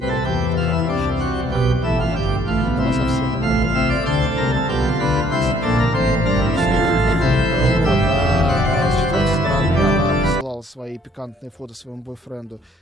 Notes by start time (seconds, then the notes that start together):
Already playing: C2 C3
0.09 A4
0.25 E2 E3 G4
0.57 F4
0.72 E4
0.89 C2 C3 D4
1.20 F#4
1.51 B1 B2 G4
1.84 A1 A2 E4
2.00 F4
2.15 G1 G2 G4
2.47 A1 A2 F4
2.63 B1 B2
2.79 C2 C3 E4
3.42 A1 A2 F4 F5
3.74 C2 C3 E5
3.90 D5
4.06 D2 D3 A4 C5
4.37 C2 C3 A#4
4.54 A4
4.69 B1 B2 F4 G4
5.00 D2 D3 B4
5.31 C2 C3 E4 C5
5.63 A#1 A#2 D4 A4
5.79 A#4
5.94 A1 A2 C4 C5
6.25 G1 G2 D4 A#4
6.41 E4
6.57 F1 F2 F4 A4
6.89 A1 A2
7.20 C2 C3 E4 C5
7.53 B1 B2
7.69 A1 A2
7.85 G1 G2 G4 E5
8.17 F1 F2
8.33 E1 E2
8.48 D1 D2 F#4 C5
8.56 D5
8.65 C5
8.73 D5
8.80 F#1 F#2 C5
9.13 G1 G2 E4 B4
9.45 E1 E2 A4
9.60 F1 F2
9.76 G1 G2 D4 G4
10.08 F1 F2 A4
10.23 B4